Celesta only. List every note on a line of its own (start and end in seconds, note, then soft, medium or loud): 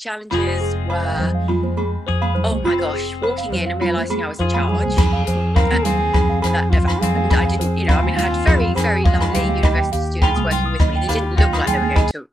0.32 0.42 F4 medium
0.47 0.56 C5 medium
0.61 0.70 G#4 medium
0.90 1.00 C5 medium
1.05 1.14 F5 medium
1.19 1.29 C5 medium
1.35 1.44 F5 medium
1.48 1.58 F4 medium
1.63 1.72 C5 medium
1.77 1.87 G#4 medium
2.06 2.16 C5 medium
2.21 2.31 F5 medium
2.35 2.45 C5 medium
2.50 2.59 C5 medium
2.65 2.74 F4 medium
2.79 2.89 C5 medium
2.93 3.03 G#4 medium
3.23 3.32 C5 medium
3.38 3.47 F5 medium
3.52 3.62 C5 medium
3.66 3.76 F5 medium
3.81 3.91 F4 medium
3.96 4.05 C5 medium
4.10 4.20 G#4 medium
4.39 4.49 C5 medium
4.54 4.63 F5 medium
4.68 4.78 C5 medium
4.83 4.92 C5 medium
4.97 5.07 G#4 medium
5.13 5.22 F5 medium
5.27 5.37 C5 medium
5.56 5.66 F5 medium
5.71 5.80 G#5 medium
5.85 5.95 F5 medium
6.00 6.09 G#5 medium
6.14 6.24 G#4 medium
6.29 6.38 F5 medium
6.44 6.53 C5 medium
6.72 6.82 F5 medium
6.87 6.96 G#5 medium
7.01 7.11 F5 medium
7.17 7.26 F5 medium
7.30 7.40 G#4 medium
7.45 7.54 F5 medium
7.59 7.69 C5 medium
7.88 7.98 F5 medium
8.03 8.12 G#5 medium
8.16 8.27 F5 medium
8.32 8.41 G#5 medium
8.46 8.56 G#4 medium
8.61 8.70 F5 medium
8.75 8.85 C5 medium
9.05 9.14 F5 medium
9.20 9.29 G#5 medium
9.34 9.44 F5 medium
9.49 9.58 F5 medium
9.63 9.73 D#5 medium
9.78 9.87 G5 medium
9.92 10.02 F5 medium
10.22 10.31 G5 medium
10.36 10.45 D#6 medium
10.51 10.61 G5 medium
10.66 10.75 D#6 medium
10.80 10.89 D#5 medium
10.95 11.04 G5 medium
11.09 11.18 F5 medium
11.38 11.47 G5 medium
11.53 11.62 D#6 medium
11.68 11.77 G5 medium
11.82 11.91 G5 medium
11.96 12.05 D#5 medium